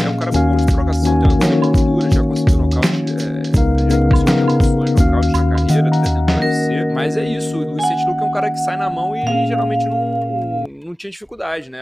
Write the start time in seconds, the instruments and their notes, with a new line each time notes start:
Already playing: tine electric piano A#2 A#3 C#4 G#4 D#5
0.00 tine electric piano F5
0.21 closed hi-hat
0.32 analog synth bass D#2, tine electric piano D#3 A#3 C#4 F#4 G#5, closed hi-hat, shaker
0.36 tine electric piano F5
0.59 closed hi-hat
0.68 kick, closed hi-hat, shaker
0.93 closed hi-hat
1.02 tine electric piano D#3 A#3 C#4 F#4, closed hi-hat, shaker
1.07 tine electric piano G#5
1.25 kick
1.30 closed hi-hat
1.39 tine electric piano D#3 A#3 C#4 F#4, finger snap, snare, closed hi-hat, shaker
1.43 tine electric piano C#5
1.62 closed hi-hat, high woodblock
1.74 kick, closed hi-hat, shaker
2.01 closed hi-hat
2.11 kick, closed hi-hat, shaker
2.36 closed hi-hat
2.47 analog synth bass D#2, kick, closed hi-hat, shaker
2.71 closed hi-hat
2.83 finger snap, snare, closed hi-hat, shaker
3.07 closed hi-hat
3.18 closed hi-hat, shaker
3.44 closed hi-hat
3.53 analog synth bass C#2, tine electric piano C#3 B3 D#4 A#4, kick, closed hi-hat, shaker
3.58 tine electric piano F5
3.78 closed hi-hat
3.89 tine electric piano C#3 B3 D#4 A#4, closed hi-hat, shaker
3.93 tine electric piano F5
4.11 kick, high woodblock
4.16 closed hi-hat
4.24 tine electric piano C#3 B3 D#4 A#4, finger snap, snare, closed hi-hat, shaker
4.29 tine electric piano F5
4.48 closed hi-hat, high woodblock
4.60 kick, closed hi-hat, shaker
4.87 closed hi-hat
4.96 analog synth bass D#2, tine electric piano D#3 A#3 C#4 F#4, kick, closed hi-hat, shaker
5.00 tine electric piano F5
5.23 closed hi-hat
5.34 analog synth bass D#2, closed hi-hat, high woodblock, shaker
5.55 closed hi-hat, high woodblock
5.69 analog synth bass D#3, tine electric piano D#5 F#5, closed hi-hat, shaker
5.92 tine electric piano F#5 A#5, closed hi-hat
6.04 analog synth bass D#2, closed hi-hat, shaker
6.27 tine electric piano D#5 F#5, snare, closed hi-hat
6.37 tine electric piano D#3 A#3
6.41 tine electric piano C#4 F#4, vibraphone A#4
6.46 tine electric piano F#5
7.79 vibraphone G#5
7.83 vibraphone F#5
9.23 tine electric piano A#2 A#3, vibraphone F5
9.27 tine electric piano C4 G#4
9.32 tine electric piano C#4 F5